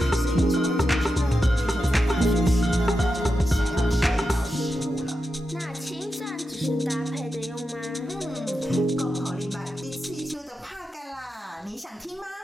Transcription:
Already playing: D#3 C4 D4 F4 A#4 C6 D#6
0.01 C2, high agogo, shaker
0.12 A#1, cross-stick, shaker
0.27 shaker
0.35 F3 C4 G#4 F5, kick, shaker
0.40 D#4 G#4
0.54 high agogo, shaker
0.64 shaker
0.79 C2, cross-stick, shaker
0.90 kick, clap, high agogo, shaker
1.05 cross-stick, shaker
1.16 C2, shaker
1.31 mid tom, shaker
1.42 A#1, kick, high agogo, shaker
1.57 shaker
1.68 cross-stick, high agogo, shaker
1.84 C2, shaker
1.94 A#1, kick, clap, shaker
2.09 cross-stick, high agogo, shaker
2.17 A#1 F3 A#3 A#5
2.21 D#4 G#4, shaker
2.36 shaker
2.47 A#1, kick, shaker
2.63 high agogo, shaker
2.73 A#1, shaker
2.88 cross-stick, shaker
2.99 kick, high agogo, low woodblock, shaker
3.15 shaker
3.25 A#1, cross-stick, shaker
3.40 kick, shaker
3.51 G#1, kick, high agogo, shaker
3.66 shaker
3.76 A#1 F3 A#3 D4 G#4, high agogo, shaker
3.85 D#4
3.92 A#1, shaker
4.03 G#1, kick, clap, low woodblock, shaker
4.18 cross-stick, high agogo, shaker
4.29 A#1, cross-stick, open hi-hat, shaker
4.44 shaker
4.52 D#3 C4, shaker
4.57 D4 A#4
4.71 shaker
4.82 shaker
4.97 shaker
5.08 shaker
5.23 shaker
5.34 shaker
5.49 shaker
5.60 shaker
5.75 shaker
5.86 shaker
6.01 shaker
6.12 shaker
6.27 shaker
6.39 shaker
6.53 shaker
6.61 D#3 C4, shaker
6.66 D4 A#4
6.80 shaker
6.90 shaker
7.06 shaker
7.17 shaker
7.32 shaker
7.43 shaker
7.58 shaker
7.69 shaker
7.83 shaker
7.95 shaker
8.10 shaker
8.21 D#5, shaker
8.35 D5, shaker
8.47 C5, shaker
8.62 A#4, shaker
8.70 C3 F3 C4, shaker
8.75 D#4 G#4
8.89 shaker
8.99 shaker
9.15 shaker
9.26 shaker
9.41 shaker
9.51 shaker
9.66 shaker
9.77 shaker
9.92 shaker
10.04 shaker
10.19 shaker
10.30 shaker

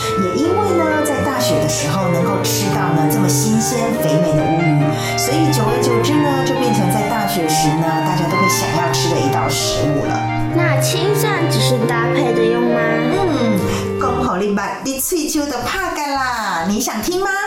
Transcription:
Already playing: D4 F#4 A4
0.01 A2 A4
0.44 A#3 D4 G4 A#4
0.48 G2
0.68 C5
0.91 A2 D5
1.33 A#2 G4 D#5
1.78 C3 D5
2.00 C5
2.21 A#2 D4 A#4
2.42 A4
2.62 D3 G4
3.05 C3 A#4
3.28 A4
3.49 D3 G4
3.71 C5
3.91 D#3 A#3 D#4 G4 D#5
3.95 D#3 D#4
4.38 D3 G5
4.59 F5
4.80 A#2 G4 D#5
5.03 F5
5.24 C3 G5
5.47 A5
5.63 A#3 D4 G#4
5.67 A#2 F4 G#5
5.90 C6
6.10 D3 A#5
6.55 C3 D4 G#5
6.79 G5
7.00 D3 F5
7.40 D#3 A#3 D#4 G4 G5
7.44 D#3
7.65 A5
7.86 D3 A#5
8.29 A#2 G4 C6
8.53 A5
8.73 C3 A#5
8.95 A5
9.15 A#2 G5
9.39 F5
9.60 A2 D#5
10.04 A#2 D#4 G5
10.29 F5
10.48 C3 D#5
10.88 D3 A#3 F4 G4 A#4
10.93 D3 A#4
11.36 C3 D5
11.59 C5
11.80 D3 F4 A#4
12.03 C5
12.23 F3 D5
12.64 C4 D#4 G4 D#5
12.69 D#3 D#4
12.92 D5
13.13 A#2 A#4
13.35 C5
13.58 G2 G4 A#4
13.82 A4
14.04 D#2 G4

